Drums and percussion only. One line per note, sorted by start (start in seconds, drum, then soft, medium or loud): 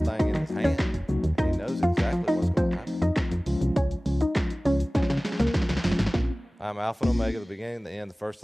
0.05 closed hi-hat medium
0.05 shaker medium
0.20 kick loud
0.20 closed hi-hat medium
0.20 shaker medium
0.35 clap medium
0.35 closed hi-hat medium
0.35 shaker soft
0.50 shaker medium
0.65 closed hi-hat medium
0.65 shaker medium
0.79 kick loud
0.79 snare medium
0.79 clap loud
0.79 closed hi-hat medium
0.79 shaker medium
0.94 closed hi-hat medium
0.94 shaker medium
1.09 shaker medium
1.24 closed hi-hat medium
1.24 shaker medium
1.39 kick loud
1.39 closed hi-hat medium
1.39 shaker medium
1.53 closed hi-hat medium
1.53 shaker medium
1.68 open hi-hat medium
1.68 shaker medium
1.83 closed hi-hat soft
1.83 shaker medium
1.98 kick loud
1.98 snare medium
1.98 clap loud
1.98 closed hi-hat medium
1.98 shaker medium
2.13 closed hi-hat medium
2.13 shaker medium
2.28 open hi-hat medium
2.28 shaker medium
2.43 closed hi-hat medium
2.43 shaker medium
2.57 kick loud
2.57 closed hi-hat medium
2.57 shaker medium
2.72 clap medium
2.72 closed hi-hat medium
2.72 shaker medium
2.87 open hi-hat medium
2.87 shaker medium
3.02 closed hi-hat medium
3.02 shaker medium
3.17 kick loud
3.17 snare medium
3.17 clap loud
3.17 closed hi-hat medium
3.17 shaker medium
3.31 closed hi-hat medium
3.31 shaker medium
3.46 open hi-hat medium
3.46 shaker medium
3.61 closed hi-hat medium
3.61 shaker medium
3.76 kick loud
3.76 closed hi-hat medium
3.76 shaker medium
3.91 closed hi-hat medium
3.91 shaker soft
4.06 open hi-hat medium
4.06 shaker medium
4.20 closed hi-hat soft
4.20 shaker medium
4.35 kick loud
4.35 snare loud
4.35 clap loud
4.35 closed hi-hat medium
4.35 shaker medium
4.50 closed hi-hat medium
4.50 shaker medium
4.65 open hi-hat medium
4.65 shaker medium
4.80 closed hi-hat medium
4.80 shaker medium
4.95 kick loud
4.95 snare medium
4.95 closed hi-hat medium
4.95 shaker medium
5.02 snare medium
5.10 snare medium
5.10 closed hi-hat medium
5.10 shaker medium
5.17 snare medium
5.25 snare medium
5.25 open hi-hat medium
5.25 shaker medium
5.32 snare medium
5.39 snare medium
5.39 closed hi-hat medium
5.39 shaker medium
5.47 snare medium
5.54 kick loud
5.54 snare medium
5.54 closed hi-hat medium
5.54 shaker medium
5.62 snare medium
5.69 snare medium
5.69 closed hi-hat medium
5.69 shaker medium
5.77 snare medium
5.84 snare loud
5.84 open hi-hat medium
5.84 shaker medium
5.91 snare medium
5.99 snare loud
5.99 closed hi-hat medium
5.99 shaker medium
6.06 snare medium
6.14 kick loud
6.14 snare medium
7.03 kick loud
7.03 crash medium